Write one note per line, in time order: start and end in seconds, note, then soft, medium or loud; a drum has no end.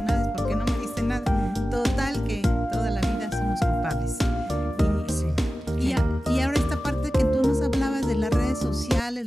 0.08 0.29 G1 loud
0.08 0.28 A#3 medium
0.08 0.28 D4 medium
0.08 0.28 G4 medium
0.08 0.28 A#4 loud
0.08 0.40 F5 loud
0.08 kick loud
0.08 closed hi-hat medium
0.38 0.69 G1 loud
0.38 0.57 A#3 medium
0.38 0.57 D4 medium
0.38 0.57 G4 medium
0.38 0.57 A4 medium
0.38 0.47 D5 medium
0.38 closed hi-hat medium
0.45 0.53 C5 medium
0.52 0.67 D5 medium
0.67 0.87 A#3 medium
0.67 0.87 D4 medium
0.67 0.87 G4 medium
0.67 0.87 A#4 medium
0.67 1.28 D5 medium
0.67 kick loud
0.67 snare loud
0.67 closed hi-hat medium
0.97 1.17 G1 loud
0.97 1.16 A#3 medium
0.97 1.16 D4 medium
0.97 1.16 G4 medium
0.97 1.16 A#4 medium
0.97 closed hi-hat medium
1.26 1.47 G1 loud
1.26 1.45 A#3 medium
1.26 1.45 D4 medium
1.26 1.45 G4 medium
1.26 1.45 A#4 loud
1.26 2.14 G5 medium
1.26 kick loud
1.26 closed hi-hat medium
1.55 1.76 G1 medium
1.55 1.75 A#3 medium
1.55 1.75 D4 medium
1.55 1.75 G4 medium
1.55 1.75 A#4 medium
1.55 closed hi-hat medium
1.85 2.06 G1 loud
1.85 2.04 A#3 medium
1.85 2.04 D4 medium
1.85 2.04 G4 medium
1.85 2.04 C5 medium
1.85 kick loud
1.85 snare loud
1.85 closed hi-hat medium
2.14 2.35 A1 medium
2.14 2.34 A#3 medium
2.14 2.34 D4 medium
2.14 2.34 G4 medium
2.14 2.34 A#4 medium
2.14 closed hi-hat medium
2.44 2.65 A#1 loud
2.44 2.63 A#3 medium
2.44 2.63 D4 medium
2.44 2.63 F4 medium
2.44 2.63 A#4 loud
2.44 2.99 F5 loud
2.44 kick loud
2.44 closed hi-hat medium
2.73 3.04 A#1 medium
2.73 2.92 A#3 medium
2.73 2.92 D4 medium
2.73 2.92 F4 medium
2.73 2.92 A#4 medium
2.73 closed hi-hat medium
3.03 3.22 A#3 medium
3.03 3.22 D4 medium
3.03 3.22 F4 medium
3.03 3.22 A#4 medium
3.03 3.34 F5 loud
3.03 kick loud
3.03 snare loud
3.03 closed hi-hat medium
3.32 3.53 A#1 loud
3.32 3.51 A#3 medium
3.32 3.51 D4 medium
3.32 3.51 F4 medium
3.32 3.51 A#4 medium
3.32 3.61 G5 loud
3.32 closed hi-hat medium
3.62 3.82 A#1 loud
3.62 3.81 A#3 medium
3.62 3.81 D4 medium
3.62 3.81 F4 medium
3.62 3.81 A#4 loud
3.62 4.16 F5 loud
3.62 kick loud
3.62 closed hi-hat medium
3.91 4.11 A#1 medium
3.91 4.10 A#3 medium
3.91 4.10 D4 medium
3.91 4.10 F4 medium
3.91 4.10 A#4 medium
3.91 closed hi-hat medium
4.20 4.41 A#1 medium
4.20 4.39 A#3 medium
4.20 4.39 D4 medium
4.20 4.40 F4 medium
4.20 4.40 G4 medium
4.20 4.52 F5 loud
4.20 kick loud
4.20 snare loud
4.20 closed hi-hat medium
4.50 4.70 D2 medium
4.50 4.69 A#3 medium
4.50 4.69 D4 medium
4.50 4.69 F4 medium
4.50 4.69 A#4 medium
4.50 4.81 D5 medium
4.50 closed hi-hat medium
4.79 5.00 D#2 loud
4.79 4.98 A#3 medium
4.79 4.98 D#4 medium
4.79 4.98 G4 medium
4.79 4.98 A#4 loud
4.79 5.97 D#5 medium
4.79 kick loud
4.79 closed hi-hat medium
5.08 5.40 D#2 loud
5.08 5.28 A#3 medium
5.08 5.28 D#4 medium
5.08 5.28 G4 medium
5.08 5.28 C5 medium
5.08 closed hi-hat medium
5.38 5.57 A#3 medium
5.38 5.57 D#4 medium
5.38 5.57 G4 medium
5.38 5.57 A#4 medium
5.38 kick loud
5.38 snare loud
5.38 closed hi-hat medium
5.67 5.88 D#2 loud
5.67 5.86 A#3 medium
5.67 5.86 D#4 medium
5.67 5.86 G4 medium
5.67 5.86 A#4 medium
5.67 closed hi-hat medium
5.97 6.18 D#2 loud
5.97 6.16 A#3 loud
5.97 6.16 D#4 loud
5.97 6.16 G4 loud
5.97 6.16 A#4 loud
5.97 kick loud
5.97 closed hi-hat medium
6.26 6.47 D#2 loud
6.26 6.45 A#3 medium
6.26 6.45 D#4 medium
6.26 6.45 G4 medium
6.26 6.45 A#4 medium
6.26 6.39 D#5 medium
6.26 closed hi-hat medium
6.56 6.76 D#2 loud
6.56 6.75 A#3 medium
6.56 6.75 D#4 medium
6.56 6.75 G4 medium
6.56 6.75 A#4 medium
6.56 7.16 D5 loud
6.56 kick loud
6.56 snare loud
6.56 closed hi-hat medium
6.85 7.06 C2 medium
6.85 7.04 A#3 medium
6.85 7.04 D#4 medium
6.85 7.04 G4 medium
6.85 7.04 C5 medium
6.85 closed hi-hat medium
7.14 7.35 D2 loud
7.14 7.34 A3 medium
7.14 7.34 D4 medium
7.14 7.34 F4 medium
7.14 7.34 A4 loud
7.14 7.45 C5 loud
7.14 kick loud
7.14 closed hi-hat medium
7.44 7.75 D2 loud
7.44 7.63 A3 medium
7.44 7.63 D4 medium
7.44 7.63 F4 medium
7.44 8.02 A#4 loud
7.44 7.63 C5 medium
7.44 closed hi-hat medium
7.73 7.92 A3 medium
7.73 7.92 D4 medium
7.73 7.92 F4 medium
7.73 7.92 A4 medium
7.73 kick loud
7.73 snare loud
7.73 closed hi-hat medium
8.03 8.23 D2 loud
8.03 8.22 A3 medium
8.03 8.22 D4 medium
8.03 8.22 F4 medium
8.03 8.22 A4 medium
8.03 8.34 A#4 loud
8.03 closed hi-hat medium
8.32 8.53 D2 loud
8.32 8.51 A3 medium
8.32 8.51 D4 medium
8.32 8.51 F4 medium
8.32 8.51 A4 loud
8.32 8.90 D5 loud
8.32 kick loud
8.32 closed hi-hat medium
8.61 8.82 D2 loud
8.61 8.81 A3 medium
8.61 8.81 D4 medium
8.61 8.80 F4 medium
8.61 8.81 G4 medium
8.61 closed hi-hat medium
8.91 9.00 D2 loud
8.91 9.00 A3 medium
8.91 9.00 D4 medium
8.91 9.00 F4 medium
8.91 9.00 A4 medium
8.91 9.00 C5 loud
8.91 kick loud
8.91 snare loud
8.91 closed hi-hat medium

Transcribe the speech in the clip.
nada es porque no me diste nada. Total que toda la vida somos culpables. Y, sí. y, a- y ahora esta parte que tú nos hablabas de las redes sociales,